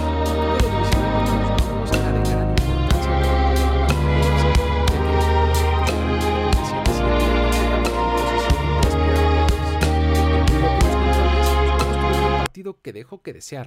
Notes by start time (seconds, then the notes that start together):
Already playing: D#2 D#3 G3 A#3 C#4 D#4 G4 A#4
0.26 closed hi-hat
0.59 G1, kick, closed hi-hat
0.92 G#1 G#2 G3 C4 D#4 G4, kick, closed hi-hat
1.26 closed hi-hat
1.58 kick, closed hi-hat
1.90 G#1 G#2 D#3 C4 D#4 F#4, cross-stick, closed hi-hat
2.25 closed hi-hat
2.57 C2 F4, kick, closed hi-hat
2.90 C#2 C#3 G#3 C4 F4 G4 F5 C6 C#6, kick, closed hi-hat
3.24 closed hi-hat
3.56 closed hi-hat
3.88 D2 D3 G#3 B3 D4 F4 G#4 B4 B5, cross-stick, closed hi-hat
4.22 closed hi-hat
4.54 D2, kick, closed hi-hat
4.87 D#2 D#3 G#3 C4 D#4 F#4 G4 A#4 G5 C6 D#6, kick, closed hi-hat
4.97 G4
5.21 closed hi-hat
5.54 closed hi-hat
5.87 G#3 C4 D#4 F4 G#4, cross-stick, closed hi-hat
6.21 closed hi-hat
6.53 A1 D#4, kick, closed hi-hat
6.84 A#1 A#2 G#3 A#3 C4 D4 F4 G#4 F5 A#5, kick, closed hi-hat
6.93 D4
7.20 closed hi-hat
7.52 closed hi-hat
7.84 A#3 C4 D4 F4 A#4, cross-stick, closed hi-hat
7.91 D4
8.17 closed hi-hat
8.49 D2, kick, closed hi-hat
8.83 D#2 D#3 A#3 C#4 D#4 G#4 D#5 C#6, kick, closed hi-hat
9.16 closed hi-hat
9.49 kick, closed hi-hat
9.81 D#2 D#3 A#3 C#4 D#4 G4, cross-stick, closed hi-hat
10.15 closed hi-hat
10.47 C2 G4, kick, closed hi-hat
10.80 C#2 C#3 G#3 C4 D#4 F4 G#4 F5 C6 C#6, kick, closed hi-hat
10.89 F4
11.13 closed hi-hat
11.46 closed hi-hat
11.79 C#3 G#3 C4 F4 G#4, cross-stick, closed hi-hat
12.13 closed hi-hat